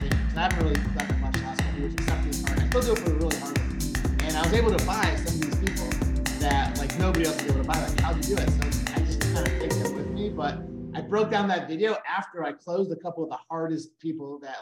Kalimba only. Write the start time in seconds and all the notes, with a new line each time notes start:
0.12 A3
0.36 A3
0.61 G3
0.85 G3
1.10 C4
1.35 E4
1.59 E3
1.84 E4
1.98 E4
2.08 C4
2.33 C4
2.57 B3
2.82 B3
3.07 E4
3.31 C4
3.56 C4
3.80 B3
4.05 C4
4.30 C4
4.54 B3
4.79 B3
5.03 E4
5.28 C4
5.52 C4
5.77 B3
6.02 C4
6.26 C4
6.51 B3
6.76 B3
7.00 E4
7.25 C4
7.49 C4
7.74 B3
7.99 C4
8.23 C4
8.48 B3
8.72 B3
8.97 E4
9.22 G4
9.36 C5
9.46 F#4
9.61 G4
9.71 G3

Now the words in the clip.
in because I haven't really done it much the last couple years except for these hard. I still do it for the really hard ones. And I was able to buy some of these people that like nobody else is able to buy. Like, how do you do it? So I just kind of take them with me. But I broke down that video after I closed a couple of the hardest people that